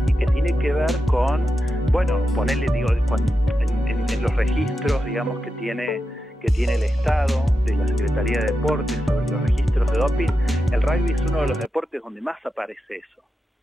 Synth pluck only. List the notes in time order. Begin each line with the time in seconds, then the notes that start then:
0.27 C#5
2.08 B4
2.67 D5
3.47 C#5
5.27 B4
5.88 A4
6.67 C#5
8.48 B4
9.08 D5
9.88 C#5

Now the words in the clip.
y que tiene que ver con, bueno, ponerle, digo, con, en, en, en, los registros, digamos, que tiene que tiene el Estado, de la Secretaría de Deportes sobre los registros de doping, el rugby es uno de los deportes donde más aparece eso